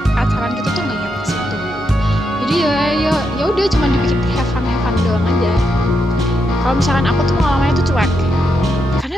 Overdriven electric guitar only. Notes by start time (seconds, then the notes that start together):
3.72 A#2 F3 A#3
4.03 A#2 F3
4.34 A#2 F3
4.64 A#2 F3 A#3
4.95 A#2 F3
5.26 A#2 F3 A#3
5.56 A#2 F3 A#3
5.86 A#2 F3
6.17 A#2 F3
6.48 A#2 F3 A#3
6.79 A#2 F3
7.09 A#2 F3 A#3
7.40 F2 C3 D#3
7.71 F2 C3
8.01 F2 C3
8.31 F2 C3 D#3
8.61 F2 C3
8.92 F2 C3 D#3